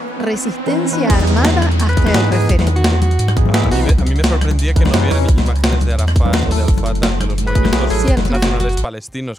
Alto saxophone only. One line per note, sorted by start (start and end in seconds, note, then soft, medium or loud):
1.89 2.31 B4 medium
2.32 2.53 G#4 medium
2.76 2.97 F#4 loud
3.02 3.37 F#4 medium
3.54 3.70 E4 medium
3.71 3.93 F#4 medium
7.47 7.89 B4 loud
7.90 8.12 G#4 medium
8.34 8.55 F#4 medium
8.60 8.81 F#4 loud